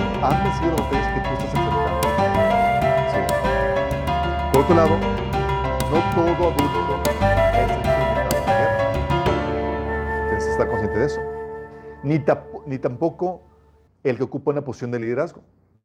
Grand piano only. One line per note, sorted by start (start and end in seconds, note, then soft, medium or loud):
0.00 0.24 A#3 medium
0.00 0.25 A#4 medium
0.00 0.25 D5 medium
0.31 0.56 G3 medium
0.31 0.56 G4 medium
0.31 0.57 G5 medium
0.62 0.88 C4 medium
0.62 0.88 C5 medium
0.62 0.88 E5 medium
0.93 1.19 G3 loud
0.93 1.19 G4 medium
0.93 1.19 G5 medium
1.24 1.50 C#4 medium
1.24 1.50 C#5 medium
1.24 1.50 E5 medium
1.55 1.68 F3 loud
1.55 1.69 F4 medium
1.55 1.69 F5 medium
1.71 1.97 F3 medium
1.71 1.97 F4 medium
1.71 1.97 F5 medium
2.04 2.16 A3 medium
2.04 2.16 A4 medium
2.04 2.16 D5 medium
2.18 2.44 G3 medium
2.18 2.44 G4 loud
2.18 2.44 G5 loud
2.50 2.76 A#3 medium
2.50 2.76 A#4 medium
2.50 2.76 D5 medium
2.81 3.07 G3 medium
2.81 3.07 G4 medium
2.81 3.07 G5 medium
3.13 3.39 C4 medium
3.13 3.39 C5 medium
3.13 3.39 E5 medium
3.44 3.70 G3 medium
3.44 3.70 G4 loud
3.44 3.70 G5 loud
3.75 4.01 C#4 medium
3.75 4.02 C#5 medium
3.75 4.02 E5 medium
4.07 4.20 F3 medium
4.07 4.20 F4 medium
4.07 4.20 F5 medium
4.23 4.49 F3 medium
4.23 4.49 F4 medium
4.23 4.49 F5 medium
4.55 4.67 A3 medium
4.55 4.68 A4 medium
4.55 4.68 D5 medium
4.70 4.96 G3 medium
4.70 4.96 G4 loud
4.70 4.96 G5 loud
5.01 5.27 A#3 medium
5.01 5.27 A#4 medium
5.01 5.27 D5 medium
5.33 5.59 G3 medium
5.33 5.59 G4 medium
5.33 5.59 G5 medium
5.64 5.90 C4 medium
5.64 5.90 C5 medium
5.64 5.90 E5 medium
5.95 6.21 G3 loud
5.95 6.21 G4 loud
5.95 6.21 G5 loud
6.26 6.52 C#4 medium
6.26 6.53 C#5 medium
6.26 6.53 E5 medium
6.58 6.71 F3 medium
6.58 6.71 F4 medium
6.58 6.71 F5 medium
6.74 7.00 F3 medium
6.74 7.00 F4 medium
6.74 7.00 F5 medium
7.05 7.18 A3 medium
7.05 7.18 A4 medium
7.05 7.19 D5 medium
7.21 7.47 G3 loud
7.21 7.47 G4 medium
7.21 7.48 G5 medium
7.53 7.79 A#3 medium
7.53 7.79 A#4 medium
7.53 7.79 D5 medium
7.84 8.10 G3 medium
7.84 8.10 G4 loud
7.84 8.10 G5 loud
8.15 8.41 C4 medium
8.15 8.42 C5 medium
8.15 8.42 E5 medium
8.47 8.73 G3 loud
8.47 8.73 G4 loud
8.47 8.73 G5 loud
8.79 9.05 C#4 medium
8.79 9.05 C#5 medium
8.79 9.05 E5 medium
9.10 9.23 F3 medium
9.10 9.24 F4 medium
9.10 9.24 F5 medium
9.26 13.24 D3 loud
9.26 13.24 A3 medium
9.26 13.24 D4 medium
9.26 13.24 F4 medium
9.26 13.24 A4 medium
9.26 13.24 D5 loud